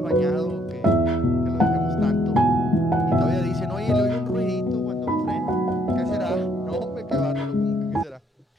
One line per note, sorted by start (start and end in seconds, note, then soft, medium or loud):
0.00 0.82 B2 medium
0.00 0.12 F#3 soft
0.00 0.88 D#4 soft
0.00 0.45 F#4 soft
0.00 0.14 C#5 medium
0.00 0.88 D#5 medium
0.10 0.84 F#3 soft
0.10 0.63 B4 medium
0.84 3.86 E2 medium
0.84 1.63 E5 medium
1.23 2.33 B2 soft
1.60 2.71 E3 soft
1.60 2.32 F#5 medium
1.98 3.47 G#3 medium
2.35 3.10 B2 soft
2.35 2.96 G#5 medium
2.73 3.86 E3 soft
2.92 3.13 F#5 medium
3.12 3.86 B2 soft
3.12 3.92 E5 medium
3.88 7.08 B2 medium
3.88 6.07 D#5 medium
4.28 5.46 F#3 soft
4.66 5.87 B3 soft
5.07 6.68 D#4 soft
5.07 5.27 B5 medium
5.27 5.47 G#5 soft
5.48 6.28 F#3 soft
5.48 5.66 F#5 medium
5.68 5.88 F#5 soft
5.88 7.09 B3 soft
5.88 6.08 E5 medium
6.09 6.29 D#5 soft
6.30 7.10 F#3 soft
6.30 6.69 C#5 medium
6.71 7.10 B4 soft
7.11 8.04 C#3 soft
7.11 7.96 E5 medium
7.53 8.04 G#3 soft
7.93 8.04 E4 soft
7.93 8.04 G#5 medium